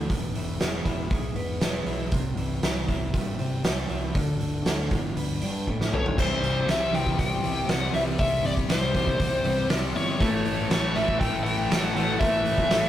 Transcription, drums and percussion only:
0.10 kick, open hi-hat
0.35 open hi-hat
0.60 snare, open hi-hat
0.85 kick, open hi-hat
1.11 kick, open hi-hat
1.36 open hi-hat
1.61 snare, open hi-hat
1.87 open hi-hat
2.12 kick, open hi-hat
2.37 open hi-hat
2.63 snare, open hi-hat
2.88 kick, open hi-hat
3.14 kick, open hi-hat
3.39 open hi-hat
3.64 snare, open hi-hat
3.89 open hi-hat
4.15 kick, open hi-hat
4.40 open hi-hat
4.66 snare, open hi-hat
4.91 kick, open hi-hat
5.17 open hi-hat
5.42 open hi-hat
5.67 kick
5.81 snare
5.93 mid tom
6.06 floor tom
6.18 kick, crash
6.44 open hi-hat
6.69 snare, open hi-hat
6.94 open hi-hat
7.06 kick
7.19 kick, open hi-hat
7.44 open hi-hat
7.69 snare, open hi-hat
7.94 open hi-hat
8.18 kick, open hi-hat
8.45 open hi-hat
8.57 kick
8.69 snare, open hi-hat
8.94 kick, open hi-hat
9.07 kick
9.20 kick, open hi-hat
9.45 open hi-hat
9.70 snare, open hi-hat
9.95 open hi-hat
10.20 kick, open hi-hat
10.45 open hi-hat
10.71 snare, open hi-hat
10.96 open hi-hat
11.08 kick
11.21 kick, open hi-hat
11.46 open hi-hat
11.71 snare, open hi-hat
11.96 open hi-hat
12.21 kick, open hi-hat
12.46 open hi-hat
12.58 kick
12.71 snare, open hi-hat

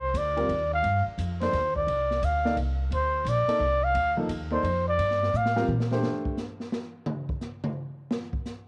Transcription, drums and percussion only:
0.15 hi-hat pedal, ride
0.37 ride
0.49 ride
0.84 ride
1.19 hi-hat pedal, ride
1.41 snare, ride
1.53 snare, ride
1.76 kick
1.88 ride
2.11 snare
2.23 hi-hat pedal, ride
2.45 snare
2.57 ride
2.92 ride
3.26 hi-hat pedal, ride
3.49 ride
3.95 ride
4.29 hi-hat pedal, ride
4.65 ride
4.99 ride
5.11 snare
5.23 snare
5.34 hi-hat pedal
5.46 snare
5.57 snare
5.68 high tom
5.80 snare
5.92 snare
6.03 snare
6.25 kick
6.37 snare, hi-hat pedal
6.60 snare
6.72 snare
7.06 mid tom
7.29 kick
7.41 snare, hi-hat pedal
7.64 mid tom
8.11 snare
8.33 kick
8.45 snare, hi-hat pedal

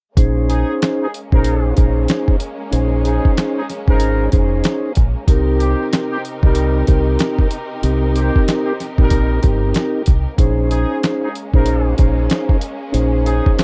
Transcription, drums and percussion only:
0.17 kick, closed hi-hat
0.50 closed hi-hat
0.82 snare, closed hi-hat
1.14 closed hi-hat
1.32 kick
1.44 closed hi-hat
1.77 kick, closed hi-hat
2.08 snare, closed hi-hat
2.28 kick
2.40 closed hi-hat
2.73 closed hi-hat
3.05 closed hi-hat
3.25 kick
3.37 snare, closed hi-hat
3.70 snare, closed hi-hat
3.88 kick
4.00 closed hi-hat
4.32 kick, closed hi-hat
4.64 snare, closed hi-hat
4.95 kick, closed hi-hat
5.28 kick, closed hi-hat
5.60 closed hi-hat
5.93 snare, closed hi-hat
6.25 closed hi-hat
6.43 kick
6.55 closed hi-hat
6.87 kick, closed hi-hat
7.19 snare, closed hi-hat
7.39 kick
7.51 closed hi-hat
7.83 closed hi-hat
8.16 closed hi-hat
8.36 kick
8.48 snare, closed hi-hat
8.80 snare, closed hi-hat
8.98 kick
9.10 kick, closed hi-hat
9.43 kick, closed hi-hat
9.74 snare, closed hi-hat
10.06 kick, closed hi-hat
10.38 kick, closed hi-hat
10.71 closed hi-hat
11.03 snare, closed hi-hat
11.35 closed hi-hat
11.54 kick
11.66 closed hi-hat
11.98 kick, closed hi-hat
12.30 snare, closed hi-hat
12.49 kick
12.61 closed hi-hat
12.94 closed hi-hat
13.26 closed hi-hat
13.46 kick
13.59 snare, closed hi-hat

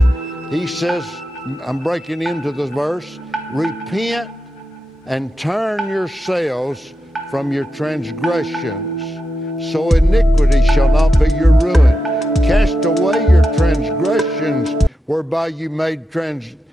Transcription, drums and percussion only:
0.89 low woodblock
2.26 low woodblock
3.34 low woodblock
3.64 low woodblock
5.79 low woodblock
7.15 low woodblock
8.24 low woodblock
8.54 low woodblock
9.91 kick, closed hi-hat
10.38 closed hi-hat
10.52 closed hi-hat
10.69 closed hi-hat, low woodblock
10.99 closed hi-hat
11.13 kick, closed hi-hat
11.30 closed hi-hat
11.60 closed hi-hat
11.75 cross-stick, closed hi-hat
12.05 low woodblock
12.22 closed hi-hat
12.36 kick, closed hi-hat
12.83 closed hi-hat
12.97 closed hi-hat
13.13 closed hi-hat, low woodblock
13.44 closed hi-hat, low woodblock
13.58 kick, closed hi-hat
13.75 closed hi-hat
14.05 closed hi-hat
14.19 cross-stick, closed hi-hat
14.66 closed hi-hat
14.80 kick, closed hi-hat

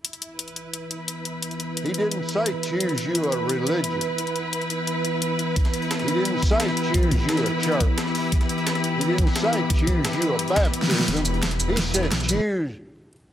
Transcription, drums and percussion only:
0.05 closed hi-hat
0.13 closed hi-hat
0.22 closed hi-hat
0.39 closed hi-hat
0.48 closed hi-hat
0.56 closed hi-hat
0.74 closed hi-hat
0.91 closed hi-hat
1.08 closed hi-hat
1.25 closed hi-hat
1.42 closed hi-hat
1.51 closed hi-hat
1.60 closed hi-hat
1.77 closed hi-hat
1.86 closed hi-hat
1.94 closed hi-hat
2.11 closed hi-hat
2.29 closed hi-hat
2.46 closed hi-hat
2.63 closed hi-hat
2.80 closed hi-hat
2.89 closed hi-hat
2.98 closed hi-hat
3.15 closed hi-hat
3.24 closed hi-hat
3.32 closed hi-hat
3.49 closed hi-hat
3.67 closed hi-hat
3.84 closed hi-hat
4.01 closed hi-hat
4.18 closed hi-hat
4.27 closed hi-hat
4.36 closed hi-hat
4.53 closed hi-hat
4.61 closed hi-hat
4.70 closed hi-hat
4.87 closed hi-hat
5.05 closed hi-hat
5.22 closed hi-hat
5.39 closed hi-hat
5.56 kick, closed hi-hat
5.65 snare, closed hi-hat
5.74 closed hi-hat
5.82 closed hi-hat
5.91 snare, closed hi-hat
5.99 snare, closed hi-hat
6.08 closed hi-hat
6.25 closed hi-hat
6.42 kick, closed hi-hat
6.51 snare
6.60 snare, closed hi-hat
6.68 snare
6.77 closed hi-hat
6.94 kick, closed hi-hat
7.03 closed hi-hat
7.11 kick, closed hi-hat
7.29 snare, closed hi-hat
7.37 snare, closed hi-hat
7.46 closed hi-hat
7.63 closed hi-hat
7.72 closed hi-hat
7.80 kick, closed hi-hat
7.98 snare, closed hi-hat
8.06 snare
8.15 closed hi-hat, open hi-hat
8.32 kick, closed hi-hat
8.41 snare, closed hi-hat
8.49 closed hi-hat
8.58 closed hi-hat
8.67 snare, closed hi-hat
8.75 snare, closed hi-hat
8.84 closed hi-hat
9.01 closed hi-hat
9.18 kick, closed hi-hat
9.27 snare
9.36 snare, closed hi-hat
9.44 snare
9.53 closed hi-hat
9.70 kick, closed hi-hat
9.79 closed hi-hat
9.87 kick, closed hi-hat
10.05 snare, closed hi-hat
10.13 snare, closed hi-hat
10.22 closed hi-hat
10.39 closed hi-hat
10.48 closed hi-hat
10.56 kick, snare, closed hi-hat
10.65 snare, closed hi-hat
10.73 closed hi-hat
10.82 snare
10.91 snare, closed hi-hat
10.99 snare
11.08 kick, snare, closed hi-hat
11.17 snare, closed hi-hat, shaker
11.25 closed hi-hat, shaker
11.34 closed hi-hat
11.43 kick, snare, closed hi-hat
11.51 snare, closed hi-hat
11.60 closed hi-hat, shaker
11.77 kick, snare, closed hi-hat
11.94 closed hi-hat, shaker
12.03 snare
12.12 kick, snare, closed hi-hat
12.20 snare, shaker
12.29 closed hi-hat, shaker

